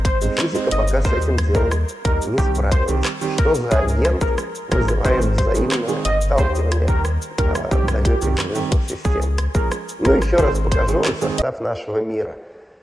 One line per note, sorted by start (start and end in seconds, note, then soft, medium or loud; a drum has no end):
0.00 0.28 G#1 loud
0.05 0.18 C5 medium
0.05 kick medium
0.05 closed hi-hat medium
0.05 shaker medium
0.21 0.38 G#3 medium
0.21 0.38 C4 medium
0.21 0.38 D#4 medium
0.21 0.38 C5 medium
0.21 shaker medium
0.38 cross-stick medium
0.38 clap medium
0.38 shaker medium
0.54 0.71 G#3 medium
0.54 0.71 C4 medium
0.54 0.71 D#4 medium
0.54 0.71 C5 medium
0.54 shaker medium
0.71 1.06 G1 medium
0.71 0.85 D#5 medium
0.71 closed hi-hat medium
0.71 shaker medium
0.88 shaker medium
1.05 1.84 D#2 loud
1.05 1.21 G3 medium
1.05 1.21 A#3 medium
1.05 1.21 D#4 medium
1.05 1.22 A#4 loud
1.05 1.18 C5 loud
1.05 kick loud
1.05 shaker medium
1.22 shaker medium
1.38 cross-stick loud
1.38 closed hi-hat medium
1.38 shaker medium
1.55 1.71 G3 medium
1.55 1.71 A#3 medium
1.55 1.71 D#4 medium
1.55 1.68 A#4 medium
1.55 1.72 A#4 medium
1.55 kick loud
1.55 shaker medium
1.71 cross-stick medium
1.71 shaker medium
1.89 shaker medium
2.04 2.19 D#2 loud
2.04 2.21 G3 medium
2.04 2.21 A#3 medium
2.04 2.21 D#4 medium
2.04 2.18 A#4 medium
2.04 2.22 A#4 medium
2.04 kick loud
2.04 closed hi-hat medium
2.04 shaker soft
2.22 shaker medium
2.38 2.81 C2 loud
2.38 2.54 D#3 medium
2.38 2.55 G3 medium
2.38 2.55 C4 medium
2.38 2.51 G4 medium
2.38 2.55 G4 loud
2.38 kick medium
2.38 shaker medium
2.55 shaker medium
2.72 2.85 C5 medium
2.72 kick loud
2.72 closed hi-hat medium
2.72 shaker medium
2.88 3.03 C2 loud
2.88 3.04 D#3 medium
2.88 3.05 G3 medium
2.88 3.05 C4 medium
2.88 3.05 G4 medium
2.88 shaker medium
3.05 cross-stick medium
3.05 clap medium
3.05 shaker medium
3.21 3.38 D#3 medium
3.21 3.38 G3 medium
3.21 3.38 C4 medium
3.21 3.38 G4 medium
3.21 shaker medium
3.38 3.51 A#4 medium
3.38 kick loud
3.38 closed hi-hat medium
3.38 shaker medium
3.55 shaker medium
3.71 4.14 C#2 loud
3.71 3.88 F3 medium
3.71 3.88 G#3 medium
3.71 3.88 C#4 medium
3.71 3.85 G#4 loud
3.71 3.88 G#4 loud
3.71 kick loud
3.71 shaker medium
3.88 shaker medium
4.05 cross-stick loud
4.05 closed hi-hat medium
4.05 shaker medium
4.21 4.36 A#1 medium
4.21 4.38 F3 medium
4.21 4.38 G#3 medium
4.21 4.38 C#4 medium
4.21 4.38 G#4 medium
4.21 4.35 A#4 medium
4.21 kick loud
4.21 shaker medium
4.38 cross-stick medium
4.38 shaker medium
4.55 shaker medium
4.71 5.00 G#1 medium
4.71 4.88 F3 medium
4.71 4.88 G#3 medium
4.71 4.88 C#4 medium
4.71 4.88 G#4 medium
4.71 4.85 A#4 medium
4.71 kick loud
4.71 cross-stick loud
4.71 closed hi-hat medium
4.71 shaker soft
4.88 cross-stick medium
4.88 shaker medium
5.05 5.62 G#1 loud
5.05 5.21 D#3 loud
5.05 5.21 G#3 medium
5.05 5.21 C4 medium
5.05 5.21 G#4 loud
5.05 5.18 C5 medium
5.05 kick loud
5.05 shaker medium
5.21 shaker medium
5.38 5.51 C5 medium
5.38 kick loud
5.38 closed hi-hat medium
5.38 shaker medium
5.55 5.71 D#3 medium
5.55 5.71 G#3 medium
5.55 5.71 C4 medium
5.55 5.72 G#4 medium
5.55 shaker medium
5.72 cross-stick medium
5.72 clap medium
5.72 shaker medium
5.88 6.04 D#3 medium
5.88 6.05 G#3 medium
5.88 6.05 C4 medium
5.88 6.05 G#4 medium
5.88 shaker medium
6.05 6.40 G1 medium
6.05 6.18 D#5 medium
6.05 closed hi-hat medium
6.05 shaker medium
6.21 shaker medium
6.38 7.18 D#2 loud
6.38 6.54 D#3 medium
6.38 6.55 G3 medium
6.38 6.55 A#3 medium
6.38 6.55 G4 loud
6.38 6.51 C5 loud
6.38 kick loud
6.38 shaker medium
6.55 shaker medium
6.72 cross-stick medium
6.72 closed hi-hat medium
6.72 shaker medium
6.88 7.05 D#3 medium
6.88 7.05 G3 medium
6.88 7.05 A#3 medium
6.88 7.05 G4 medium
6.88 7.01 A#4 medium
6.88 kick loud
6.88 shaker medium
7.05 cross-stick medium
7.05 shaker medium
7.22 shaker medium
7.38 7.53 D#2 loud
7.38 7.55 D#3 medium
7.38 7.55 G3 medium
7.38 7.55 A#3 medium
7.38 7.55 G4 medium
7.38 7.51 A#4 medium
7.38 kick medium
7.38 closed hi-hat medium
7.38 shaker soft
7.55 cross-stick medium
7.55 shaker medium
7.71 8.14 C2 loud
7.71 7.88 D#3 loud
7.71 7.88 G3 medium
7.71 7.88 C4 medium
7.71 7.85 G4 medium
7.71 7.88 G4 loud
7.71 kick loud
7.71 shaker medium
7.88 cross-stick loud
7.88 shaker medium
8.05 8.18 G4 medium
8.05 kick loud
8.05 closed hi-hat medium
8.05 shaker medium
8.21 8.36 C2 medium
8.21 8.38 D#3 medium
8.21 8.38 G3 medium
8.21 8.38 C4 medium
8.21 8.38 G4 medium
8.21 shaker medium
8.38 cross-stick medium
8.38 clap medium
8.38 shaker medium
8.54 8.71 D#3 medium
8.54 8.71 G3 medium
8.54 8.71 C4 medium
8.54 8.71 G4 medium
8.54 shaker medium
8.72 kick loud
8.72 closed hi-hat medium
8.72 shaker medium
8.88 shaker medium
9.04 9.48 C#2 loud
9.04 9.21 F3 medium
9.04 9.21 G#3 medium
9.04 9.21 C#4 medium
9.04 9.21 G#4 loud
9.04 9.18 G#4 loud
9.04 kick loud
9.04 shaker medium
9.22 shaker medium
9.38 cross-stick medium
9.38 closed hi-hat medium
9.38 shaker medium
9.55 9.69 A#1 medium
9.55 9.71 F3 medium
9.55 9.71 G#3 medium
9.55 9.71 C#4 medium
9.55 9.72 G#4 medium
9.55 9.68 A#4 medium
9.55 kick loud
9.55 shaker medium
9.72 cross-stick medium
9.72 shaker medium
9.89 shaker medium
10.04 10.33 G#1 medium
10.04 10.21 F3 medium
10.04 10.21 G#3 medium
10.04 10.21 C#4 medium
10.04 10.22 G#4 medium
10.04 10.18 A#4 medium
10.04 kick medium
10.04 cross-stick medium
10.04 closed hi-hat medium
10.04 shaker soft
10.22 cross-stick medium
10.22 shaker medium
10.38 10.95 G#1 loud
10.38 10.55 D#3 loud
10.38 10.55 G#3 medium
10.38 10.55 C4 medium
10.38 10.55 G#4 loud
10.38 10.51 C5 medium
10.38 kick medium
10.38 shaker medium
10.55 shaker medium
10.72 10.85 C5 medium
10.72 kick loud
10.72 closed hi-hat medium
10.72 shaker medium
10.88 11.04 D#3 medium
10.88 11.05 G#3 medium
10.88 11.05 C4 medium
10.88 11.05 G#4 medium
10.88 shaker medium
11.05 cross-stick medium
11.05 clap medium
11.05 shaker medium
11.21 11.38 D#3 medium
11.21 11.38 G#3 medium
11.21 11.38 C4 medium
11.21 11.38 G#4 medium
11.21 shaker medium
11.38 11.42 G1 medium
11.38 11.42 D#5 medium
11.38 closed hi-hat medium
11.38 shaker medium